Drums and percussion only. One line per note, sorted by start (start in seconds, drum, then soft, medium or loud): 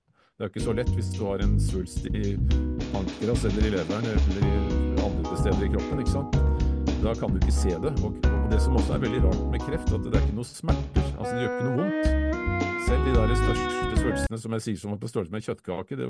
0.59 closed hi-hat medium
0.87 closed hi-hat soft
1.14 closed hi-hat medium
1.42 closed hi-hat soft
1.69 closed hi-hat medium
1.97 closed hi-hat soft
2.24 closed hi-hat medium
2.51 kick medium
2.51 closed hi-hat medium
2.79 snare soft
2.93 snare soft
3.07 snare soft
3.21 snare soft
3.34 snare medium
3.48 snare soft
3.61 kick medium
3.61 snare medium
3.76 snare medium
3.89 snare medium
4.03 snare medium
4.17 snare medium
4.30 snare medium
4.42 kick medium
4.42 crash medium
4.42 high conga medium
4.42 low conga soft
4.56 low conga medium
4.70 closed hi-hat medium
4.70 low conga soft
4.97 snare loud
4.97 closed hi-hat medium
4.97 low conga medium
5.25 closed hi-hat medium
5.38 high conga medium
5.52 snare soft
5.52 closed hi-hat medium
5.52 low conga medium
5.78 snare soft
5.78 closed hi-hat medium
5.78 low conga soft
5.92 low conga medium
6.06 closed hi-hat medium
6.33 kick loud
6.33 closed hi-hat medium
6.33 high conga medium
6.33 low conga soft
6.47 low conga medium
6.60 kick medium
6.60 closed hi-hat medium
6.60 low conga soft
6.87 snare loud
6.87 closed hi-hat medium
6.87 low conga medium
7.14 closed hi-hat medium
7.28 high conga medium
7.42 kick loud
7.42 closed hi-hat medium
7.42 low conga medium
7.69 closed hi-hat medium
7.69 low conga soft
7.83 low conga medium
7.97 closed hi-hat medium
8.23 kick loud
8.23 closed hi-hat medium
8.23 high conga medium
8.23 low conga soft
8.37 low conga medium
8.51 closed hi-hat soft
8.51 low conga soft
8.78 snare loud
8.78 closed hi-hat medium
8.78 low conga medium
9.05 closed hi-hat medium
9.19 high conga medium
9.32 closed hi-hat medium
9.32 low conga medium
9.59 closed hi-hat medium
9.59 low conga soft
9.73 low conga medium
9.87 closed hi-hat medium
10.14 kick medium
10.14 snare medium
10.14 high conga medium
10.69 kick medium
10.69 snare medium
10.69 high conga medium
10.96 kick medium
10.96 snare medium
10.96 high conga medium
12.05 kick medium
12.05 closed hi-hat medium
12.33 closed hi-hat soft
12.60 snare medium
12.60 closed hi-hat medium
12.87 kick medium
12.87 closed hi-hat soft
13.15 kick medium
13.15 closed hi-hat medium
13.42 snare soft
13.42 closed hi-hat soft
13.69 closed hi-hat medium
13.96 kick medium
13.96 closed hi-hat medium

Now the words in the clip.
Det er jo ikke så lett hvis du har en svulst i pankras eller i leveren eller i andre steder i kroppen, ikke sant. Da kan du ikke se det. Og, og det som også er veldig rart med kreft, at det er ikke noe smerter. Altså det gjør ikke noe vondt. Selv de der største svulstene som jeg sier som var på størrelse med kjøttkake, det